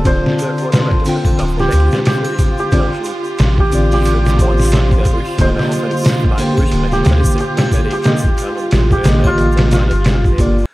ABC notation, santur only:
X:1
M:4/4
L:1/16
Q:"Swing 16ths" 1/4=90
K:Dphr
V:1 name="Santur"
c3 z6 G3 G3 G- | G3 z2 G2 G3 c4- c z | c3 z6 G3 G3 G- | G3 z2 G2 F3 F4- F z |]